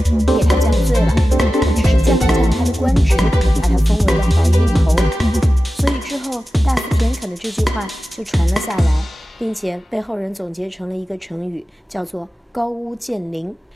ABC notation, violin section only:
X:1
M:4/4
L:1/16
Q:"Swing 16ths" 1/4=134
K:Am
V:1 name="Violin section"
z4 [Bd]2 z2 [Ac]2 z2 [Ac]2 z2 | [ce] z2 [A^f] z6 z [GB] z [GB] z2 | z4 [GB]2 z2 [GB]2 z2 [GB]2 z2 | z16 |
z16 | z16 | z16 |]